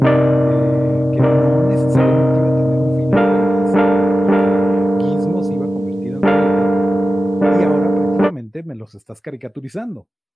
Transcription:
0.00 0.02 C3 medium
0.00 0.84 C3 loud
0.00 0.03 C4 medium
0.00 0.85 C4 medium
0.00 0.04 D#4 medium
0.00 0.05 A#4 medium
0.00 0.07 D5 medium
0.04 0.85 D#4 medium
0.04 0.86 A#4 medium
0.04 0.87 D5 loud
1.20 1.78 C3 medium
1.20 1.78 C4 medium
1.20 1.79 D#4 medium
1.20 1.80 A#4 medium
1.24 1.80 D5 medium
1.95 2.78 C3 medium
1.95 2.79 C4 medium
1.95 2.79 D#4 medium
1.95 2.80 A#4 medium
2.00 2.81 D#5 medium
3.13 3.54 G3 medium
3.13 3.55 D4 medium
3.13 3.56 A4 medium
3.13 3.56 A#4 medium
3.17 3.57 F5 loud
3.74 4.16 G3 medium
3.74 4.17 D4 medium
3.74 4.17 A4 medium
3.74 4.18 A#4 medium
3.79 4.18 F5 medium
4.28 5.40 G3 medium
4.28 5.41 D4 medium
4.28 5.42 A4 medium
4.28 5.42 A#4 medium
4.33 5.43 F5 medium
6.23 7.07 G3 medium
6.23 7.07 D4 medium
6.23 7.08 A4 medium
6.23 7.08 A#4 medium
6.28 7.09 F5 loud
7.41 8.00 G3 medium
7.41 8.01 D4 medium
7.41 8.02 A4 medium
7.41 8.02 A#4 medium
7.46 8.02 F5 medium
8.19 8.31 G3 medium
8.19 8.31 D4 medium
8.19 8.31 A4 medium
8.19 8.31 A#4 medium
8.24 8.31 D5 loud

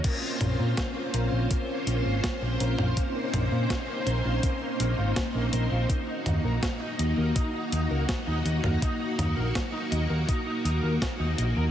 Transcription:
0.04 0.13 A#3 medium
0.04 11.70 A#3 medium
0.04 5.86 C4 medium
0.04 5.86 C#4 medium
0.04 2.94 F4 medium
0.04 5.86 C5 medium
0.04 kick loud
0.04 closed hi-hat medium
0.04 crash medium
0.23 0.32 A#3 medium
0.41 0.54 A#1 medium
0.41 0.55 A#3 medium
0.41 closed hi-hat medium
0.41 mid tom medium
0.59 0.73 A#2 medium
0.59 0.68 F4 medium
0.77 kick loud
0.77 snare loud
0.77 closed hi-hat loud
0.96 1.05 A#3 loud
1.14 1.27 A#1 medium
1.14 1.23 A#4 medium
1.14 closed hi-hat medium
1.32 1.46 A#1 medium
1.32 1.38 F4 medium
1.50 1.60 A#3 medium
1.50 kick loud
1.50 closed hi-hat medium
1.69 1.78 A#3 medium
1.87 2.00 A#1 medium
1.87 2.01 A#3 medium
1.87 closed hi-hat medium
2.05 2.19 G#1 medium
2.05 2.15 F4 medium
2.24 kick loud
2.24 snare loud
2.24 closed hi-hat loud
2.42 2.56 A#1 medium
2.42 2.51 A#3 loud
2.60 2.74 A#1 medium
2.60 2.69 A#4 medium
2.60 closed hi-hat medium
2.79 2.92 A#1 medium
2.79 2.84 F4 medium
2.79 mid tom medium
2.97 3.06 A#3 medium
2.97 11.70 D#4 medium
2.97 kick loud
2.97 closed hi-hat loud
3.15 3.24 A#3 medium
3.34 3.47 A#1 medium
3.34 3.47 A#3 medium
3.34 closed hi-hat medium
3.34 mid tom medium
3.52 3.65 A#2 medium
3.52 3.61 F4 medium
3.70 kick loud
3.70 snare loud
3.70 closed hi-hat loud
3.88 3.98 A#3 loud
4.07 4.20 A#1 medium
4.07 4.16 A#4 medium
4.07 closed hi-hat medium
4.25 4.39 A#1 medium
4.25 4.30 F4 medium
4.43 4.52 A#3 medium
4.43 kick loud
4.43 closed hi-hat loud
4.62 4.71 A#3 medium
4.80 4.93 A#1 medium
4.80 4.93 A#3 medium
4.80 closed hi-hat medium
4.98 5.12 G#1 medium
4.98 5.07 F4 medium
5.16 kick loud
5.16 snare loud
5.16 closed hi-hat medium
5.35 5.48 A#1 medium
5.35 5.44 A#3 loud
5.53 5.67 A#1 medium
5.53 5.62 A#4 medium
5.53 closed hi-hat medium
5.71 5.85 A#1 medium
5.71 5.77 F4 medium
5.89 5.99 D#4 medium
5.89 11.70 F#4 medium
5.89 kick loud
5.89 closed hi-hat medium
6.08 6.17 D#4 medium
6.26 6.40 D#2 medium
6.26 6.40 D#4 medium
6.26 closed hi-hat medium
6.26 mid tom loud
6.44 6.58 A#1 medium
6.44 6.54 A#4 medium
6.63 kick loud
6.63 snare loud
6.63 closed hi-hat medium
6.81 6.90 D#4 loud
6.99 7.13 D#2 medium
6.99 7.08 D#5 medium
6.99 closed hi-hat medium
7.18 7.31 D#2 medium
7.18 7.23 A#4 medium
7.36 7.45 D#4 medium
7.36 kick loud
7.36 closed hi-hat medium
7.54 7.63 D#4 medium
7.72 7.86 D#2 medium
7.72 7.86 D#4 medium
7.72 closed hi-hat medium
7.91 8.04 C#2 medium
7.91 8.00 A#4 medium
8.09 kick loud
8.09 snare loud
8.09 closed hi-hat medium
8.27 8.41 D#2 medium
8.27 8.36 D#4 loud
8.45 8.59 D#2 medium
8.45 8.55 D#5 medium
8.45 closed hi-hat medium
8.64 8.77 D#2 medium
8.64 8.69 A#4 medium
8.64 mid tom loud
8.82 8.91 D#4 medium
8.82 kick loud
8.82 closed hi-hat medium
9.00 9.10 D#4 medium
9.19 9.32 D#2 medium
9.19 9.32 D#4 medium
9.19 closed hi-hat medium
9.19 mid tom loud
9.37 9.51 A#1 medium
9.37 9.46 A#4 medium
9.55 kick loud
9.55 snare loud
9.55 closed hi-hat medium
9.73 9.83 D#4 loud
9.92 10.05 D#2 medium
9.92 10.01 D#5 medium
9.92 closed hi-hat medium
10.10 10.24 D#2 medium
10.10 10.16 A#4 medium
10.28 10.38 D#4 medium
10.28 kick loud
10.28 closed hi-hat medium
10.46 10.56 D#4 medium
10.65 10.79 D#2 medium
10.65 10.79 D#4 medium
10.65 closed hi-hat medium
10.83 10.97 D#2 medium
10.83 10.92 A#4 medium
11.02 kick loud
11.02 snare loud
11.02 closed hi-hat loud
11.20 11.33 D#2 medium
11.20 11.29 D#4 loud
11.38 11.52 A#1 medium
11.38 11.47 D#5 medium
11.38 closed hi-hat medium
11.56 11.70 D#2 medium
11.56 11.62 A#4 medium

